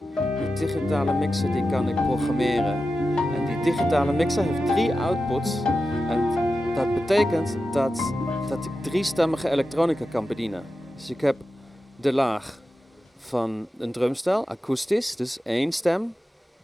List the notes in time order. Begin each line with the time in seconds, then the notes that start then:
Already playing: D#2 D#4 G4 D#5 G5
0.15 G4 D#5
0.19 C2
0.39 G2
0.60 G4
0.77 G2 F4
1.00 G4
1.07 D#4 G5
1.20 G2
1.37 F2 F4
1.59 G2
1.66 D#4
1.79 D#4
1.96 D2 D4 G5
2.19 D3
2.38 F4
2.56 D3 F4 F5
2.79 F4
2.99 D3
3.17 C3 G4 A#5
3.41 D3
3.49 F4
3.60 A#3
3.78 F2 D4 F5
4.00 C3
4.19 F4
4.41 C3
4.61 F4
4.69 G5
4.82 C3
5.02 A#2 C4
5.24 C3
5.45 G#3
5.66 D#2 D#4 G5
5.91 A#2
6.16 F4
6.37 A#2 F4 F5
6.64 F4
6.90 A#2
7.17 G#2 G4 A#5
7.45 A#2
7.73 A#3
7.99 C2 D#3 C6
8.06 C3
8.13 C4
8.20 D#4
8.27 D#5